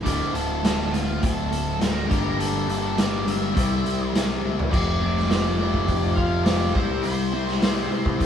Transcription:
0.03 picked electric bass D1, clean electric guitar D2 A2 D3, distorted electric guitar D2 A2 D3 A3 F4, lead electric guitar D5, kick, closed hi-hat
0.33 picked electric bass D1, clean electric guitar D2 A2, lead electric guitar A4, closed hi-hat
0.63 clean electric guitar D2 A2, snare, closed hi-hat
0.92 clean electric guitar D2 A2, lead electric guitar F4, closed hi-hat
1.21 picked electric bass D1, clean electric guitar D2 A2, lead electric guitar A4, kick, closed hi-hat
1.51 clean electric guitar D2 A2, closed hi-hat
1.79 clean electric guitar D2 A2, lead electric guitar A#4, snare, closed hi-hat
2.08 picked electric bass G1, clean electric guitar G2 D3 G3, distorted electric guitar G2 D3 G3 A#3 D4 G4, kick, closed hi-hat
2.38 clean electric guitar G2 D3 G3, lead electric guitar A4, closed hi-hat
2.68 picked electric bass G1, clean electric guitar G2 D3, closed hi-hat
2.97 clean electric guitar G2 D3, lead electric guitar D5, snare, closed hi-hat
3.26 clean electric guitar G2 D3, lead electric guitar E5, closed hi-hat
3.54 picked electric bass C2, clean electric guitar C3 G3 C4, distorted electric guitar C3 G3 C4, kick, closed hi-hat
3.58 distorted electric guitar E4 G4 C5
3.83 clean electric guitar C3 G3, closed hi-hat
4.12 clean electric guitar C3 G3, snare, closed hi-hat
4.41 clean electric guitar C3 G3, high tom
4.59 floor tom
4.70 picked electric bass F1, clean electric guitar F2, distorted electric guitar F2 C3 F3, lead electric guitar D5, kick, crash
4.99 distorted electric guitar F2 C3, clean electric guitar A3, lead electric guitar D5
5.04 distorted electric guitar F3
5.17 snare
5.27 distorted electric guitar F2 C3, clean electric guitar F3, snare, open hi-hat
5.31 distorted electric guitar F3
5.57 distorted electric guitar F2 C3, clean electric guitar A3, lead electric guitar D5
5.62 distorted electric guitar F3
5.73 picked electric bass F1, kick
5.86 picked electric bass F1, distorted electric guitar F2 C3 F3, clean electric guitar C4, kick, open hi-hat
6.14 picked electric bass F1, distorted electric guitar F2 C3, clean electric guitar F4, lead electric guitar F5, kick
6.18 distorted electric guitar F3
6.44 distorted electric guitar F2 C3 F3, clean electric guitar C4, lead electric guitar D5, snare, open hi-hat
6.73 picked electric bass C2, distorted electric guitar C3 G3 C4, clean electric guitar C3, lead electric guitar C5, kick
7.03 distorted electric guitar C3 G3 C4, clean electric guitar C3, lead electric guitar C5, open hi-hat
7.33 distorted electric guitar C3 G3 C4, clean electric guitar E4
7.48 snare
7.61 distorted electric guitar C3 G3 C4, clean electric guitar C4, snare, open hi-hat
7.90 distorted electric guitar C3 G3 C4, clean electric guitar E4
8.06 picked electric bass C2, kick
8.20 picked electric bass C2, distorted electric guitar C3 G3 C4, clean electric guitar G4, kick, open hi-hat

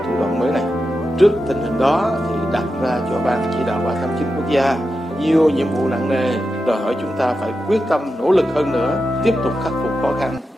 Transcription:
0.02 tuba F2, trombone C4, trumpet A4, french horn A4, cornet F5
0.35 trumpet A4, french horn A4
0.68 tuba E2, trumpet G4, cornet C5
1.02 trombone B3, cornet E5
1.35 tuba D2, trombone A3, trumpet F4, french horn F4, cornet F5
1.69 french horn E4, cornet D5
2.01 tuba E2, trombone A3, french horn F4
2.35 trombone G3
2.68 tuba F2, trombone A3, french horn D4, trumpet A4, cornet D5
3.04 french horn E4, cornet F5
3.39 french horn F4
3.72 trombone C4
4.05 trombone B3, trumpet G4, french horn G4
4.38 trumpet F4
4.74 french horn F4, trumpet A4, cornet F5
5.10 trombone A3, trumpet D5
5.47 tuba G2, trombone G3, french horn E4, trumpet C5, cornet E5
6.21 cornet E5
6.93 tuba G2, trumpet B4
7.29 cornet G5
7.64 cornet F5
8.01 cornet E5
8.34 tuba C2, trombone C4, french horn E4, trumpet E4, cornet E5
8.68 trumpet D4
9.02 trumpet C4
9.36 cornet D5
9.54 cornet B4
9.69 trombone C4, french horn E4, cornet C5

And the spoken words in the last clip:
thủ đoạn mới này. Trước tình hình đó thì đặt ra cho Ban chỉ đạo 389 quốc gia nhiều nhiệm vụ nặng nề, đòi hỏi chúng ta phải quyết tâm nỗ lực hơn nữa, tiếp tục khắc phục khó khăn,